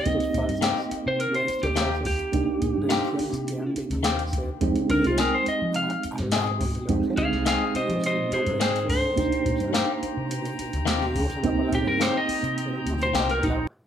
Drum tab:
HH |xxxxx-x-xxxxx-ox|x-x-x-oxx-xxxxx-|xxxxx-x-xxxxx-ox|x-x-x-xxx-xxxxo-|
SD |----o------oo---|----o-------o---|----o------ooo--|---oo-------o---|
BD |o-o-----------o-|o-o-----------o-|o-o-----------o-|o-o-----------o-|

HH |xxxxx-x-xxxxx-ox|x-x-x-oxx-xxxxx-|
SD |----o-------oo--|----o-------oo--|
BD |o-o-----------o-|o-o-----------o-|